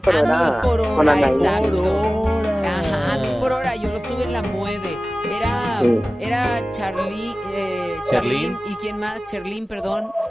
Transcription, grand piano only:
\new Staff \with { instrumentName = "Grand piano" } { \time 4/4 \key aes \major \tempo 4 = 150 r8 <f' f''>4 <aes aes'>4 <f f'>8 <aes aes'>4 | <ees ees'>4 <g g'>4 <ees' ees''>8 <g g'>4 <c' c''>8~ | <c' c''>8 <f' f''>4 <aes aes'>4 <f f'>8 <aes aes'>4 | <f f'>4 <aes aes'>4 <f' f''>8 <aes aes'>4 <c' c''>8 |
<aes ees' f' aes' bes' c''>1~ | <aes ees' f' aes' bes' c''>1 | }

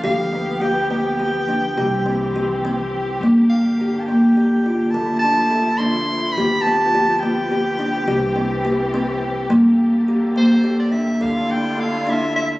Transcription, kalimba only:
\new Staff \with { instrumentName = "Kalimba" } { \time 11/8 \key g \dorian \tempo 4 = 105 g'8 b8 g'8 b8 g'8 d'8 g'8 c'8 g'8 c'4 | bes4 g'8 bes8 g'8 f'8 a'8 d'8 a'8 d'4 | g'8 b8 g'8 b8 g'8 d'8 g'8 c'8 g'8 c'4 | bes4 g'8 bes8 g'8 d'8 a'8 d'8 a'8 d'4 | }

